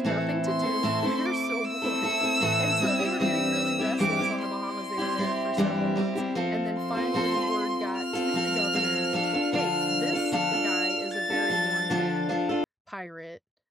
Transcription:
X:1
M:4/4
L:1/16
Q:1/4=76
K:Aphr
V:1 name="Violin"
z2 c'4 d'2 e'8 | e'4 d'2 c'8 z2 | z2 c'6 f'8 | f'4 f'4 a'6 z2 |]
V:2 name="Steel-string acoustic guitar"
[A,,E,A,CEA]3 [A,CEA] [A,,E,A,CEA] [A,CEA]4 [A,CEA] [A,CEA] [A,CEA] [A,,E,A,CEA]2 [G,CEG] [G,CEG] | [G,,E,G,CEG]3 [G,CEG] [G,,E,G,CEG] [G,CEG]4 [G,CEG] [G,CEG]2 [G,,E,G,CEG]2 [G,CEG] [G,CEG] | [F,CFA]3 [CFA] [F,CFA] [CFA]4 [CFA] [F,CFA]2 [F,CFA]2 [F,DFA] [DFA] | [D,F,DFA]3 [DFA] [D,F,DFA] [DFA]4 [DFA] [F,DFA]2 [D,F,DFA]2 [F,DFA] [DFA] |]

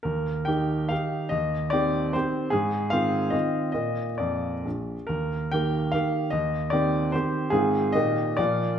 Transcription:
X:1
M:3/4
L:1/8
Q:1/4=144
K:Eb
V:1 name="Grand piano"
[E,,B]2 [E,EGg]2 [E,EGf]2 | [E,,e]2 [E,CGd]2 [E,CGc]2 | [A,,A]2 [E,CFf]2 [E,CFe]2 | [B,,B,Fe]2 [F,,d]2 B,,,2 |
[E,,B]2 [E,B,Gg]2 [E,B,Gf]2 | [E,,e]2 [E,CGd]2 [E,CGc]2 | [A,,E,CFA]2 [B,,E,B,Ge]2 [B,,F,B,Fd]2 |]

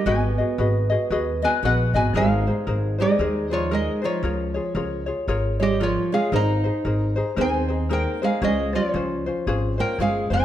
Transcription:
X:1
M:4/4
L:1/8
Q:"Swing" 1/4=115
K:G#m
V:1 name="Resonator guitar played with a steel bar"
[Bg]4- [Bg] [Bg] [Bf] [Bg] | [K:Ab] [Af]3 [Ge]2 [Fd] [Ae] [Fd]- | [Fd]3 z2 [Ge] [Fd] [Af] | [eb]4 [ca]2 [Bg] [Af] |
[Ae] [Fd]4 [Bg] [Af] [ca] |]
V:2 name="Ukulele"
[FGBd] [FGd] [FGBd] [FGd] [FGBd] [FGd] [FGBd] [FGd] | [K:Ab] [EABc] [EAc] [EABc] [EAc] [EABc] [EAc] [EABc] [EAc] | [FABd] [FAd] [FABd] [FAd] [FABd] [FAd] [FABd] [FAd] | [EABc] [EAc] [EABc] [EAc] [EABc] [EAc] [EABc] [EAc] |
[DFAc] [DFc] [DFAc] [DFc] [DFAc] [DFc] [DFAc] [DFc] |]
V:3 name="Steel-string acoustic guitar" clef=bass
B,4- B, B, B, B, | [K:Ab] A,3 A,2 F, A, F,- | F,3 z2 G, F, A, | E4 C2 B, A, |
A, F,4 B, A, C |]
V:4 name="Upright bass" clef=bass
G,,,2 G,,,2 D,,2 A,,, G,,, | [K:Ab] A,,,2 A,,,2 E,,4 | D,,2 D,,2 A,,,4 | A,,,2 A,,,2 E,,4 |
D,,2 D,,2 A,,,2 G,,, F,,, |]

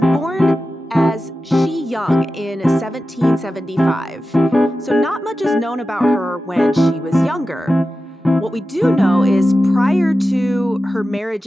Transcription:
X:1
M:12/8
L:1/8
Q:3/8=107
K:C
V:1 name="Clean electric guitar"
[E,CEG] z [E,CEG] z2 [E,CEG] z2 [E,CG] z2 [E,CEG] | z2 [E,CEG] z2 [E,CEG] z2 [E,CEG] z2 [E,CEG] | [B,D^G] z [DG] z2 [DG] z2 [B,DG] z2 [B,DG] | [E,CE] z [E,CE] z2 [E,CE] z2 [E,CE] z2 [E,CE] |
[G,C]12 |]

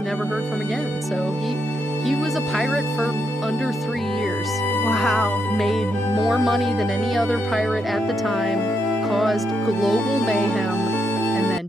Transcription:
X:1
M:4/4
L:1/16
Q:1/4=62
K:Bm
V:1 name="Violin"
f4 a12 | b8 g4 f4 | e6 g2 a4 a4 |]
V:2 name="Violin"
F A F A F A F A F A F A F A F A | G B G B G B G B G B G B G B G B | G A G A G A G A G A G A G A G A |]
V:3 name="Viola"
A, B, A, B, A, B, A, B, A, B, A, B, A, B, A, B, | B, D B, D B, D B, D B, D B, D B, D B, D | E C E C E C E C E C E C E C E C |]
V:4 name="Cello" clef=bass
D,16 | G,,16 | A,,16 |]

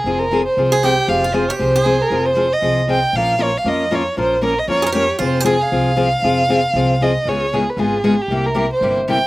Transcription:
X:1
M:4/4
L:1/16
Q:"Swing" 1/4=233
K:Fm
V:1 name="Violin"
A2 B4 c4 z2 g4 | f4 c2 d2 c6 B2- | B2 c4 e4 z2 g4 | f4 d2 f2 e4 d4 |
c4 B2 e2 d4 d4 | c4 A2 f8- f2- | f12 e4 | d4 A2 _c2 A6 G2- |
G2 B4 c4 z2 g4 |]
V:2 name="Steel-string acoustic guitar"
z8 z2 A2 G4- | G2 F4 G4 A6- | A2 z12 z2 | z16 |
z8 z2 A B G4 | F3 G A8 z4 | z16 | z16 |
z16 |]
V:3 name="Steel-string acoustic guitar"
[F,CFA]2 z2 [F,CFA]2 z2 [F,CFA]2 z2 [F,CFA]2 z2 | [F,CFA]2 z2 [F,CFA]2 z2 [F,CFA]2 z2 [F,CFA]2 z2 | [F,CFA]2 z2 [F,CFA]2 z2 [F,CFA]2 z2 [F,CFA]2 z2 | [F,B,DFB]2 z2 [F,B,DFB]2 z2 [F,B,DFB]2 z2 [F,B,DFB]2 z2 |
[F,B,DFB]2 z2 [F,B,DFB]2 z2 [F,B,DFB]2 z2 [F,B,DFB]2 z2 | [F,CFA]2 z2 [F,CFA]2 z2 [F,CFA]2 z2 [F,CFA]2 z2 | [F,CFA]2 z2 [F,CFA]2 z2 [F,CFA]2 z2 [F,CFA]2 z2 | [D,A,_CFA]2 z2 [D,A,CFA]2 z2 [D,A,CFA]2 z2 [D,A,CFA]2 z2 |
[C,G,B,=EG]2 z2 [C,G,B,EG]2 z2 [C,G,B,EG]2 z2 [C,G,B,EG]2 z2 |]
V:4 name="Upright bass" clef=bass
F,,,8 C,,8 | F,,,8 C,,8 | F,,,8 C,,8 | B,,,8 F,,8 |
B,,,8 F,,8 | F,,,8 C,,8 | F,,,8 C,,8 | D,,8 A,,,8 |
C,,8 G,,,8 |]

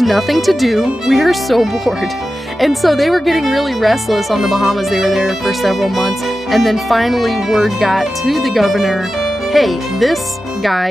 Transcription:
X:1
M:4/4
L:1/16
Q:"Swing" 1/4=225
K:Dmix
V:1 name="Fiddle"
B4 B2 d2 e2 d2 c2 e2 | G2 G4 A2 G4 G4 | B4 A3/2 B/2 A2 d6 z2 | A2 A4 B2 A4 A3 d |
c4 c2 d2 e2 d2 c2 e2 | B2 B4 A2 B4 B4 | G4 G2 F2 E2 F2 G2 E2 | c2 c4 d2 c4 c4 |
d2 d4 e2 d4 d4 | c2 c4 d2 c4 c4 |]
V:2 name="Grand piano"
[G,,,G,,]4 [A,B,G]4 D,,4 [A,B,G]4 | [C,,C,]4 [G,CE]4 G,,4 [G,CE]4 | [D,,D,]4 [DEF]4 A,,4 [DEF]4 | [D,,D,]4 [DEF]4 A,,4 [DEF]4 |
[C,,C,]4 [CEG]4 G,,4 [CEG]4 | [B,,,B,,]4 [B,EG]4 B,,4 [B,EG]4 | [C,,C,]4 [A,CE]4 G,,4 [A,CE]4 | [A,,,A,,]4 [A,CE]4 E,,4 [A,CE]4 |
[G,,,G,,]4 [A,B,G]4 D,,4 [A,B,G]4 | [C,,C,]4 [CEG]4 G,,4 [CEG]4 |]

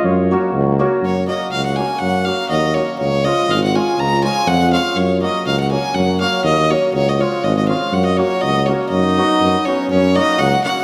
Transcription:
X:1
M:2/4
L:1/16
Q:"Swing 16ths" 1/4=122
K:F#
V:1 name="Violin"
z8 | c2 d2 e f g2 | f2 e2 d2 c2 | c2 d2 e f g2 |
a2 g2 f2 e2 | c2 d2 e f g2 | f2 e2 d2 c2 | c d c2 d d e2 |
f d c2 d2 c2 | d6 c2 | c2 d2 f2 f2 |]
V:2 name="Trumpet"
c4 z4 | z8 | z8 | z8 |
z8 | z8 | z8 | z8 |
z8 | D6 C2 | C2 D2 F2 F2 |]
V:3 name="Hammered dulcimer"
z2 [F,A,CF]2 z2 [F,A,CF]2 | z2 [F,A,CF]2 z2 [F,A,CF]2 | z2 [F,A,CF]2 z2 [F,A,CF]2 | z2 [E,G,CE]2 z2 [E,G,CE]2 |
z2 [E,G,CE]2 z2 [E,G,CE]2 | z2 [F,A,CF]2 z2 [F,A,CF]2 | z2 [F,A,CF]2 z2 [F,A,CF]2 | z2 [E,G,CE]2 z2 [E,G,CE]2 |
z2 [F,A,CF]2 z2 [F,A,CF]2 | z2 [F,B,DF]2 z2 [F,B,DF]2 | z2 [F,A,CF]2 z2 [F,A,CF]2 |]
V:4 name="Tuba" clef=bass
F,,4 C,,4 | F,,4 C,,4 | F,,4 D,,4 | C,,4 G,,,4 |
C,,4 E,,4 | F,,4 C,,4 | F,,4 D,,4 | C,,4 G,,,4 |
F,,4 C,,4 | F,,4 F,,2 z2 | F,,4 C,,2 z2 |]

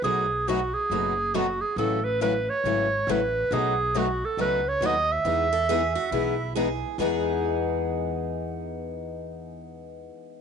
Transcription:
X:1
M:4/4
L:1/8
Q:"Swing" 1/4=138
K:E
V:1 name="Clarinet"
G2 F G3 F G | A B B c3 B2 | G2 F A B c d e- | e6 z2 |
z8 | z8 |]
V:2 name="Steel-string acoustic guitar"
z8 | z8 | z8 | z A G F E2 G2 |
G8- | G8 |]
V:3 name="Steel-string acoustic guitar"
[B,,F,A,DFB] z [B,,F,A,DFB] z [B,,F,A,DFB] z [B,,F,A,DFB] z | [C,F,CE] z [C,F,CE] z [C,F,CE] z [C,F,CE] z | [B,,F,A,DFB] z [B,,F,A,DFB] z [B,,F,A,DFB] z [B,,F,A,DFB] z | [E,G,B,DG] z [E,G,B,DG] z [E,G,B,DG] z [E,G,B,DG] z |
[E,G,B,DG]8- | [E,G,B,DG]8 |]
V:4 name="Steel-string acoustic guitar"
[B,,F,A,DF] z [B,,F,A,DF] z [B,,F,A,DF] z [B,,F,A,DF] z | [C,E,A,CF] z [C,E,A,CF] z [C,E,A,CF] z [C,E,A,CF] z | [B,,F,A,DF] z [B,,F,A,DF] z [B,,F,A,DF] z [B,,F,A,DF] z | [E,B,DG] z [E,B,DG] z [E,B,DG] z [E,B,DG] z |
[E,B,DG]8- | [E,B,DG]8 |]
V:5 name="Upright bass" clef=bass
B,,,4 F,,,4 | A,,,4 G,,,2 A,,,2 | B,,,4 C,,2 D,,2 | E,,4 B,,,4 |
E,,8- | E,,8 |]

